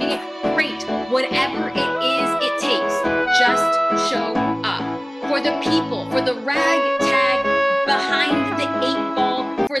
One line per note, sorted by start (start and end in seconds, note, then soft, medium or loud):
0.00 0.14 E3 medium
0.00 0.14 A3 medium
0.00 0.14 D4 medium
0.00 4.33 E4 medium
0.00 1.74 F#4 medium
0.00 0.14 F#4 medium
0.00 1.74 D5 loud
0.43 1.02 D2 medium
0.43 0.57 D3 medium
0.43 0.57 E3 medium
0.43 0.58 A3 medium
0.43 0.58 D4 medium
0.43 0.58 F#4 medium
0.88 1.01 E3 medium
0.88 1.01 A3 medium
0.88 1.01 D4 medium
0.88 1.02 F#4 medium
1.31 1.51 F#1 medium
1.31 1.45 E3 medium
1.31 1.45 A3 medium
1.31 1.45 D4 medium
1.31 1.45 F#4 medium
1.53 1.74 E1 medium
1.53 1.67 E3 medium
1.53 1.67 A3 soft
1.53 1.67 D4 medium
1.53 1.68 F#4 medium
1.75 1.89 E2 medium
1.75 2.33 E2 medium
1.75 1.89 B2 medium
1.75 1.89 E3 medium
1.75 1.89 G#3 medium
1.75 1.89 B3 medium
1.75 1.89 E4 medium
1.75 4.33 G#4 medium
1.75 6.94 B4 medium
1.75 1.98 B4 medium
1.97 2.41 E5 medium
2.17 2.32 E3 medium
2.17 2.32 G#3 medium
2.17 2.32 B3 medium
2.17 2.32 E4 medium
2.40 2.60 D5 medium
2.60 2.75 E3 medium
2.60 2.76 G#3 soft
2.60 2.76 B3 medium
2.60 2.76 E4 medium
2.60 3.05 C#5 medium
2.80 2.96 E3 soft
2.80 2.97 G#3 medium
2.80 2.97 B3 soft
2.80 2.97 E4 soft
3.04 3.19 E2 medium
3.04 3.63 E2 medium
3.04 3.19 B2 medium
3.04 3.19 E3 medium
3.04 3.19 G#3 medium
3.04 3.19 B3 medium
3.04 3.19 E4 medium
3.04 3.25 B4 loud
3.26 3.50 F#5 loud
3.46 3.61 E3 soft
3.46 3.61 G#3 medium
3.46 3.62 B3 medium
3.46 3.62 E4 medium
3.46 4.14 E5 medium
3.90 4.05 E3 medium
3.90 4.05 G#3 medium
3.90 4.05 B3 medium
3.90 4.05 E4 medium
4.13 4.27 E3 medium
4.13 4.28 G#3 medium
4.13 4.28 B3 medium
4.13 4.28 E4 medium
4.35 4.92 A1 medium
4.35 4.49 A2 medium
4.35 4.49 E3 medium
4.35 4.49 B3 medium
4.35 6.95 C#4 medium
4.35 4.49 C#4 loud
4.35 4.49 E4 medium
4.35 6.95 A4 medium
4.79 4.92 E3 medium
4.79 4.92 B3 medium
4.79 4.93 C#4 medium
4.79 4.93 E4 medium
5.22 5.36 E3 medium
5.22 5.36 B3 medium
5.22 5.36 C#4 medium
5.22 5.37 E4 medium
5.44 5.57 E3 medium
5.44 5.58 B3 medium
5.44 5.58 C#4 medium
5.44 5.58 E4 medium
5.65 6.23 A1 medium
5.65 5.79 A2 medium
5.65 5.79 E3 medium
5.65 5.79 B3 medium
5.65 5.80 C#4 medium
5.65 5.80 E4 medium
6.10 6.23 E3 medium
6.10 6.24 B3 medium
6.10 6.24 C#4 medium
6.10 6.24 E4 medium
6.54 6.68 E3 medium
6.54 6.68 B3 medium
6.54 6.68 C#4 medium
6.54 6.68 E4 medium
6.54 6.96 C#5 medium
6.98 7.56 C#2 medium
6.98 7.12 C#3 medium
6.98 7.13 E3 medium
6.98 7.13 G#3 medium
6.98 7.13 C#4 medium
6.98 9.59 C#4 medium
6.98 7.13 E4 medium
6.98 9.59 G#4 medium
6.98 7.39 C#5 loud
6.98 9.59 E5 medium
7.43 7.56 E3 soft
7.43 7.57 G#3 medium
7.43 7.57 C#4 medium
7.43 7.57 E4 medium
7.43 7.84 C#5 loud
7.87 8.00 E3 medium
7.87 8.00 G#3 soft
7.87 8.00 C#4 medium
7.87 8.01 E4 medium
7.87 8.32 F#4 medium
8.07 8.21 E3 soft
8.07 8.22 G#3 medium
8.07 8.22 C#4 medium
8.07 8.22 E4 medium
8.29 8.87 G#1 medium
8.29 8.43 C#3 medium
8.29 8.43 E3 medium
8.29 8.43 G#3 medium
8.29 8.44 C#4 medium
8.29 8.44 E4 medium
8.29 8.54 G#4 medium
8.53 9.39 E4 medium
8.73 8.87 E3 soft
8.73 8.87 G#3 medium
8.73 8.88 C#4 medium
8.73 8.88 E4 medium
8.94 9.08 E3 soft
8.94 9.08 G#3 medium
8.94 9.09 C#4 soft
8.94 9.09 E4 soft
9.16 9.30 E3 medium
9.16 9.30 G#3 medium
9.16 9.31 C#4 medium
9.16 9.31 E4 medium
9.37 9.51 E3 medium
9.37 9.51 G#3 medium
9.37 9.51 C#4 medium
9.37 9.51 E4 medium
9.58 9.67 D#2 medium
9.58 9.67 D#3 medium
9.58 9.67 A#3 medium
9.58 9.67 C#4 medium
9.58 9.67 G4 medium
9.63 9.67 D#4 medium
9.63 9.67 C#5 medium
9.63 9.67 G5 medium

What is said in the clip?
media, great. Whatever it is it takes, just show up for the people, for the ragtag behind the eight ball for